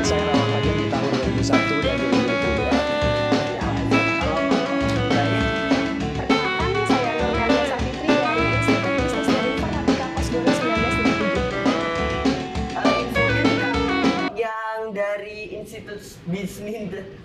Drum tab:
RD |x--x--x--x--x--x--------|x--x--x--x--x--x--x--x--|x--x--x--x--x--x--x--x--|x--x--x--x--x--x--x--x--|
SD |------o-----o-----o-o-o-|------o-----o-----o-----|------o-----------o-----|------o-----o-----o-----|
BD |o-----------o-----------|o--o--------o-----------|o--o--------o-----------|o--o--------o-----------|

RD |x--x--x--x--x--x--x--x--|x--x--x--x--x--x--x--x--|x--x--x--x--x--x--x--x--|x--x--x--x--x--x--x--x--|
SD |------o-----------o-----|------o-----------o-----|------o-----o-----o-----|------o-----o-----o-----|
BD |o--o--------o-----------|o--o--------o-----------|o--o--------o-----------|o--o--------o-----------|

RD |x--x--x--x--x--x--x--x--|x--x--x--x--x--x--x--x--|x--x--x--x--x--x--x--x--|x--x--x--x--x--x--x--x--|
SD |------o-----o-----o-----|------o-----------o-----|------o-----------o-----|------o-----o-----o-----|
BD |o--o--------o-----------|o--o--------o-----------|o--o--------o-----------|o--o--------o-----------|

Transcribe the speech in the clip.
Saya relawan pajak di tahun 2001 dan 2022. Dari Al Azhar. Kalau Mbaknya? Perkenalkan, saya Nurmelia Safitri dari Institut Bisnis dan Informatika Kosgoro 1957. Nah, eh, infonya nih kalau yang dari Institut Bisnis